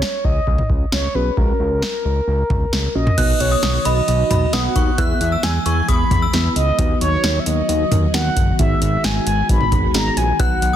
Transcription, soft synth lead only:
Already playing: C#5
0.24 D#5
0.92 C#5
1.15 B4
1.37 A#4
2.95 D#5
3.40 C#5
3.85 D#5
4.53 F#5
4.98 E5
5.21 E5
5.43 G#5
5.66 G#5
5.88 B5
6.56 D#5
7.01 C#5
7.39 E5
7.46 D#5
8.14 F#5
8.59 E5
8.82 E5
9.04 G#5
9.27 G#5
9.49 B5
9.95 A#5
10.17 G#5
10.40 F#5

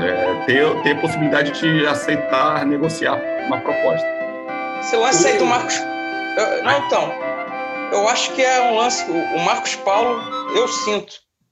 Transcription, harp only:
Already playing: C4 D4 G4
0.09 E4
0.64 G4
0.91 G4
1.46 C4
1.74 D4
2.01 C4
2.29 D4
2.57 C4
2.83 E4
3.38 G4
3.66 G4
4.20 C4
4.48 D4
4.75 C4
5.02 D4
5.30 C4
5.57 E4
6.12 G4
6.38 G4
6.93 C4
7.20 D4
7.47 C4
7.75 D4
8.03 C4
8.29 F4
8.83 G4
9.11 G4
9.65 C4
9.93 D4
10.20 C4
10.48 D4
10.75 C4

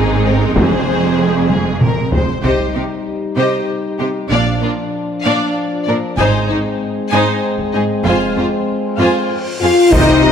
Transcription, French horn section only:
0.24 G#3 C4
1.18 G#3 C4
2.12 G#3 C4
2.42 G3 D#4
4.30 F3 D4
6.17 G#3 C4
9.60 F4
9.91 D#4

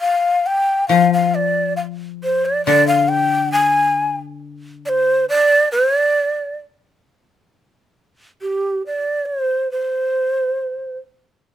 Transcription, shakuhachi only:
0.01 F5
0.46 G5
0.88 F5
1.13 F5
1.35 D5
1.76 F5
2.24 C5
2.45 D5
2.65 D5
2.88 F5
3.09 G5
3.52 G#5
4.86 C5 D5
5.29 D5
5.72 C5
5.97 D5
8.42 G4
8.86 D5
9.26 C5
9.71 C5

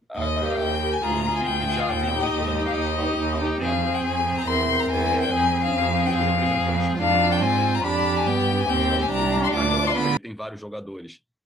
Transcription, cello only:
0.16 D#2
0.60 D#2
1.03 D2
1.47 D2
1.89 D#2
2.32 D#2
2.75 D#2
3.18 D#2
3.61 F2
4.04 F2
4.47 E2
4.89 E2
5.32 F2
5.73 F2
6.15 F2
6.58 F2
6.99 F2
7.41 G#2
7.84 F2
8.26 G2
8.69 D#2
9.11 C2
9.53 D2
9.95 D3

